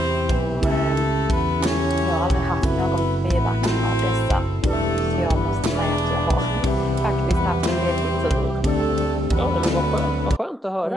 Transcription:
Already playing: fingered electric bass E2, tine electric piano C3 C4 E4 G4 B4 E5 G5 B5, horn section C4 E4 G4 C5
0.29 fingered electric bass B1, kick, ride
0.61 fingered electric bass C#2, tine electric piano C#3 B3 E4 G4 A4 E5, kick, ride
0.65 horn section A3 E4 A4, tine electric piano C#4
0.97 ride
1.30 fingered electric bass E2, horn section B3 B4, kick, ride
1.61 tine electric piano C#4 E4 G4 A4 C#5, clap, ride
1.66 horn section C#4 E4 G4 C#5, snare
1.97 ride
2.30 fingered electric bass E1, horn section C#4 C#5, kick, ride
2.62 fingered electric bass F#1, horn section B3 E4 B4, tine electric piano C4 E4 F#4 A4, kick, ride
2.66 tine electric piano E5
2.97 ride
3.30 fingered electric bass A1, horn section B3 B4, kick, ride
3.62 tine electric piano C4 E4 F#4 A4 B5, horn section C4 C5, snare, clap, ride
3.66 horn section E4 A4
3.99 ride
4.30 fingered electric bass F#1, kick, ride
4.63 fingered electric bass E1, tine electric piano E3 D4 E4 G4 B4, tonewheel organ E3 G3 B3 D4 F#4, kick, ride
4.67 horn section A3 D4 A4, tine electric piano D5
4.72 tonewheel organ G4, tine electric piano E5
4.98 ride
5.30 fingered electric bass G1, horn section B3 B4, kick, ride
5.63 fingered electric bass E1, tine electric piano E3 D4 E4 F#4 B4, tonewheel organ E3 G#3 B3 D4 F#4, snare, clap, ride
5.68 horn section D4 G#4 B4 D5, tonewheel organ G#4, tine electric piano E5
5.72 tine electric piano G#4
5.98 ride
6.30 fingered electric bass B1, horn section D4 D5, kick, ride
6.63 fingered electric bass C2, tine electric piano C3 C4 E4 G4 B4, tonewheel organ E3 G3 C4 G4, horn section E4 G4, kick, ride
6.67 horn section B3 B4, tine electric piano E5
6.97 ride
7.31 fingered electric bass E2, horn section B3 B4, kick, ride
7.62 tine electric piano C4 E4 G4 E5 B5, horn section C4 E4 G4 C5, snare, clap, ride
7.98 ride
8.31 fingered electric bass C2, kick, ride
8.63 fingered electric bass D2, tine electric piano D3 C4 D4 G4 A4 D5, tonewheel organ F#3 A3 C4 D4 A4, horn section A3 C4 A4, kick, ride
8.71 tonewheel organ G3
8.98 ride
9.30 fingered electric bass E2, horn section B3 F#4 B4, kick, ride
9.62 fingered electric bass D2, tine electric piano D3 C4 D4 F#4 A4 D5, tonewheel organ A4, snare, clap, ride
9.66 tonewheel organ F#3 A3 C4 D4
9.97 ride
10.31 fingered electric bass F#1, horn section D4 D5, kick, ride

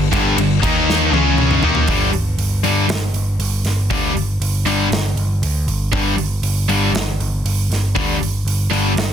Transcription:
Already playing: picked electric bass G1
0.12 picked electric bass G1, distorted electric guitar G2 D3 G3, kick, snare, ride
0.37 picked electric bass G1, distorted electric guitar G2 D3, ride
0.62 picked electric bass D#2, distorted electric guitar D#3 A#3 D#4, kick, ride
0.90 snare
1.12 picked electric bass C#2, distorted electric guitar C#3 G#3 C#4, high tom
1.38 mid tom
1.51 mid tom
1.63 picked electric bass D#2, distorted electric guitar D#3 A#3 D#4, floor tom
1.75 floor tom
1.88 picked electric bass G1, distorted electric guitar G2 D3 G3, kick, open hi-hat
2.13 picked electric bass G1, open hi-hat
2.38 picked electric bass G1, open hi-hat
2.63 picked electric bass G1, distorted electric guitar G2 D3 G3, open hi-hat
2.89 picked electric bass G1, snare, open hi-hat
3.13 picked electric bass G1, open hi-hat
3.39 picked electric bass G1, open hi-hat
3.65 picked electric bass G1, snare, open hi-hat
3.91 picked electric bass D2, distorted electric guitar G2 D3 G3, kick, open hi-hat
4.15 picked electric bass G1, open hi-hat
4.40 picked electric bass G1, open hi-hat
4.66 picked electric bass G1, distorted electric guitar G2 D3 G3, open hi-hat
4.91 picked electric bass G1, snare, open hi-hat
5.16 picked electric bass G1, open hi-hat
5.42 picked electric bass D2, open hi-hat
5.67 picked electric bass G1, open hi-hat
5.93 picked electric bass G1, distorted electric guitar G2 D3 G3, kick, open hi-hat
6.17 picked electric bass G1, open hi-hat
6.42 picked electric bass G1, open hi-hat
6.69 picked electric bass G1, distorted electric guitar G2 D3 G3, open hi-hat
6.93 picked electric bass G1, snare, open hi-hat
7.19 picked electric bass G1, open hi-hat
7.44 picked electric bass G1, open hi-hat
7.70 picked electric bass G1, snare, open hi-hat
7.95 picked electric bass D2, distorted electric guitar G2 D3 G3, kick, open hi-hat
8.20 picked electric bass G1, open hi-hat
8.45 picked electric bass G1, open hi-hat
8.70 picked electric bass G1, distorted electric guitar G2 D3 G3, open hi-hat
8.96 picked electric bass G1, snare, open hi-hat

